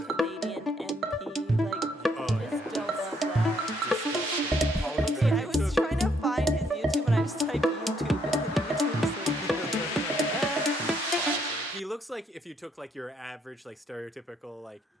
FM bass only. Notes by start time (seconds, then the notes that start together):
0.10 D2
0.56 D2
0.80 D2
0.89 D2
1.03 D1
1.26 D2
1.82 D2
1.96 D1
2.19 C2
2.29 D2
2.66 D2
2.75 D2
2.89 D1
3.12 D2
4.15 D2
4.52 D2
4.61 D2
4.75 D1
4.98 D2
5.54 D2
5.68 D1
5.91 C2
6.01 D2
6.38 D2
6.47 D2
6.61 D1
6.84 D2
7.54 D2
8.01 D2
8.24 D2
8.33 D2
8.47 D1
8.70 D2
9.26 D2
9.40 D1
9.63 C2
9.73 D2
10.10 D2
10.19 D2
10.33 D1
10.56 D2